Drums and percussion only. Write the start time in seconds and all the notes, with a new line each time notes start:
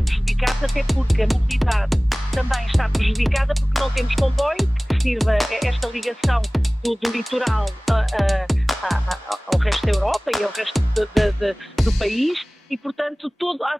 0.07 closed hi-hat
0.28 closed hi-hat
0.48 clap, closed hi-hat
0.69 closed hi-hat
0.89 kick, closed hi-hat
1.10 closed hi-hat
1.30 kick, closed hi-hat
1.51 closed hi-hat
1.61 kick
1.71 closed hi-hat
1.92 kick, closed hi-hat
2.13 clap, closed hi-hat
2.33 kick, closed hi-hat
2.54 closed hi-hat
2.74 closed hi-hat
2.95 kick, closed hi-hat
3.15 closed hi-hat
3.26 kick
3.36 closed hi-hat
3.56 closed hi-hat
3.77 clap, closed hi-hat
3.97 closed hi-hat
4.18 kick, closed hi-hat
4.39 closed hi-hat
4.59 kick, closed hi-hat
4.80 closed hi-hat
4.90 kick
5.00 closed hi-hat
5.21 kick, closed hi-hat
5.41 clap, closed hi-hat
5.62 kick, closed hi-hat
5.82 closed hi-hat
6.03 closed hi-hat
6.24 kick, closed hi-hat
6.44 closed hi-hat
6.55 kick
6.65 closed hi-hat
6.85 closed hi-hat
7.06 clap, closed hi-hat
7.26 closed hi-hat
7.47 kick, closed hi-hat
7.67 closed hi-hat
7.88 kick, closed hi-hat
8.08 closed hi-hat
8.19 kick
8.29 closed hi-hat
8.50 kick, closed hi-hat
8.70 clap, closed hi-hat
8.91 kick, closed hi-hat
9.11 closed hi-hat
9.32 closed hi-hat
9.52 kick, closed hi-hat
9.73 clap, closed hi-hat
9.83 kick
9.93 closed hi-hat
10.14 closed hi-hat
10.35 clap, closed hi-hat
10.55 closed hi-hat
10.76 kick, closed hi-hat
10.96 closed hi-hat
11.17 kick, snare
11.78 kick, crash